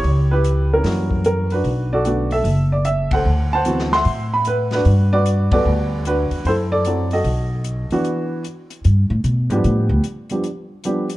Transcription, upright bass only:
X:1
M:4/4
L:1/8
Q:"Swing" 1/4=150
K:G
V:1 name="Upright bass" clef=bass
^C,,4 F,,4 | B,,,4 F,,,4 | D,,4 A,,4 | G,,3 F,, D,,3 E,, |
F,,4 B,,,3 z | z4 G,, A,, B,, _A,, | A,, D,, z6 |]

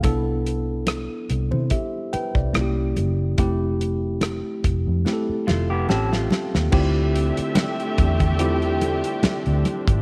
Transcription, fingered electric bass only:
X:1
M:4/4
L:1/16
Q:"Swing 16ths" 1/4=72
K:Ddor
V:1 name="Fingered electric bass" clef=bass
C,,4- C,, z C,, C, z3 C,, C,,2 ^F,,,2 | F,,,4- F,,, z F,,, F,, z2 F,,,2 A,,,2 z _E,, | D,,3 z3 E,,4- E,, z2 D,, z ^G,,, |]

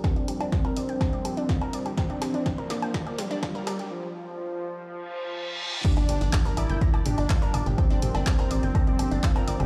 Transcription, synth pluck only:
X:1
M:4/4
L:1/16
Q:1/4=124
K:Gm
V:1 name="Synth pluck"
G D G D G B d g b d G D F B d G | G D G D G B d g b d G D F B d G | z16 | G D G D G B d g b d G D F B d G |
G D G D G B d g b d G D F B d G |]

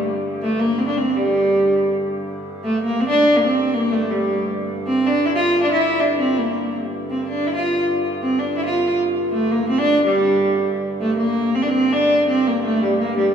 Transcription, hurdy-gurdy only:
X:1
M:3/4
L:1/8
Q:1/4=162
K:Gm
V:1 name="Hurdy-gurdy" clef=bass
[G,,D,]6- | [G,,D,]6 | [G,,D,]6- | [G,,D,]6- |
[G,,D,]6- | [G,,D,]6 | [G,,D,]6- | [G,,D,]6- |
[G,,D,]6- | [G,,D,]6 | [G,,D,]6- | [G,,D,]6 |]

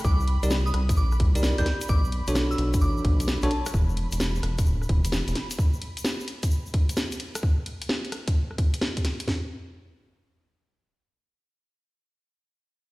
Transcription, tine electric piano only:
X:1
M:4/4
L:1/16
Q:"Swing 16ths" 1/4=130
K:Edor
V:1 name="Tine electric piano"
z3 [_EG_Bd] z6 z [EGBd]2 [EGBd] z2 | z3 [DFAc]8- [DFAc]2 [DFAc] z2 | z16 | z16 |
z16 | z16 | z16 |]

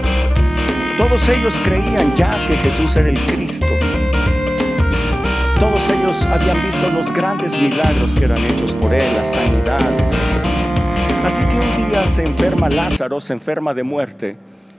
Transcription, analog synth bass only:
X:1
M:4/4
L:1/16
Q:"Swing 16ths" 1/4=92
K:Cm
V:1 name="Analog synth bass" clef=bass
C,,3 z3 C,,2 z2 B,,,2 B,,, B,,, z =B,,, | C,,3 z3 E,,2 C,,2 z3 E,, B,,, =B,,, | C,,3 z3 C,,2 z8 | C,,2 C,, z2 E,, E,, z2 C,, C,, z2 B,,, B,,, =B,,, |
C,, z2 C,, z2 B,,,2 z C,, C,, z C,, C,, z =B,,, |]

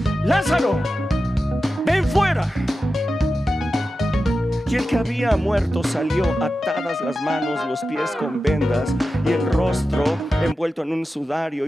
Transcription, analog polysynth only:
X:1
M:4/4
L:1/16
Q:1/4=114
K:G#dor
V:1 name="Analog polysynth"
d2 c B3 c2 d8- | d2 z4 c d3 f g f2 d c | A6 z8 B c- | c2 d e d2 g f e6 z2 |
[FA] [B,CFA]2 z3 [A,B,CFA]4 z6 |]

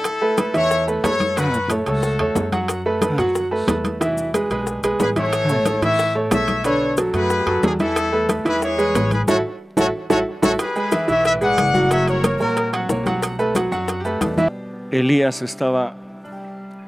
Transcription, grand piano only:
X:1
M:4/4
L:1/8
Q:1/4=182
K:A
V:1 name="Grand piano"
z [A,AB] [A,AB] [E,Ee]2 [A,AB] [A,AB]2 | [F,Ff]2 [A,Ac] [A,Ac]2 [A,Ac]2 [F,Ff]- | [F,Ff] [A,AB] [A,AB] [F,Ff]2 [A,AB] [A,AB]2 | [E,Ee]2 [G,GB] [G,GB]2 [G,GB]2 [E,Ee]- |
[E,Ee] [A,Ac] [A,Ac] [E,Ee]2 [A,Ac] [A,Ac]2 | [D,DB]2 [F,FA] [F,A,F]2 [F,FA]2 [E,Ee]- | [E,Ee] [A,AB] [A,AB] [E,Ee]2 [G,GB] [G,GB]2 | [EFA] z2 [EFA] z [EFA] z [EFA] |
z [G,GB] [E,Ee] [E,Ee]2 [G,GB]2 [F,Ff] | [F,Ff]2 [^A,^Ac] [A,Ac]2 [F,Ff] [A,Ac] [F,Ff]- | [F,Ff] [A,AB] [F,Ff] [F,Ff]2 [A,AB]2 [E,Ee] |]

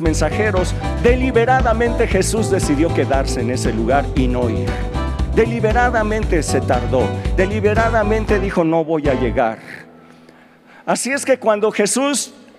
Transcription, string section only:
X:1
M:4/4
L:1/16
Q:1/4=117
K:Ador
V:1 name="String section"
z4 [DBf] z [Edg]2 z8 | z4 [Ecg] z [Ecg]2 z8 | z4 [DBf] z [Edg]2 z8 | z4 [DBf] z [DBf]2 z8 |
[CAe]2 z4 [CAe]2 z8 |]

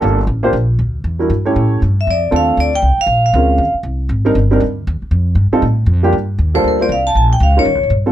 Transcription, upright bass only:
X:1
M:4/4
L:1/8
Q:"Swing" 1/4=236
K:Fmix
V:1 name="Upright bass" clef=bass
G,,,2 A,,,2 B,,,2 D,,2 | =E,,2 G,,2 A,,2 G,,2 | F,,2 E,,2 D,,2 C,, z | B,,,2 _D,,2 E,, z C,,2 |
_A,,,2 G,,,2 D,,2 E,, z | F,,2 G,, z A,,2 F,,2 | [K:Gm] G,,2 E,,2 D,,2 C,,2 | B,,,2 _D,,2 (3E,, D,, B,,, G,,2 |]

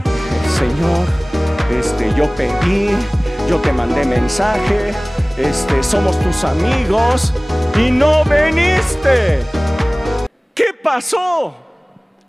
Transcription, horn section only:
X:1
M:4/4
L:1/16
Q:1/4=117
K:D#phr
V:1 name="Horn section"
[=G,=G]2 z [F,F]2 z [G,G] z4 z [A,A]3 z | [G,G]2 z [F,F]2 z [G,G] z4 z [F,F] z [E,E] z | [G,G]2 z [F,F]2 z [G,G] z4 z [B,B]3 z | [G,G]2 z [F,F]2 z [G,G] z4 z [F,F] z [Dd] z |
[=G,=G]2 z [F,F]2 z [G,G] z4 z [A,A]3 z |]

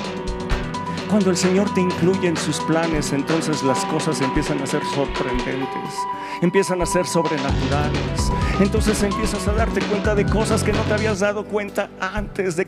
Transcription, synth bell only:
X:1
M:4/4
L:1/16
Q:1/4=129
K:F#mix
V:1 name="Synth bell"
z6 b b z6 b b | z6 b b z6 b b | b b z2 b b z2 b b z2 b b z2 | b b b b b b b b b b b b b b b b |
z6 b b d' d' z4 c'2- | c'4 z2 f'3 z6 z |]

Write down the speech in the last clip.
Cuando el Señor te incluye en sus planes, entonces las cosas empiezan a ser sorprendentes, empiezan a ser sobrenaturales. Entonces empiezas a darte cuenta de cosas que no te habías dado cuenta antes, de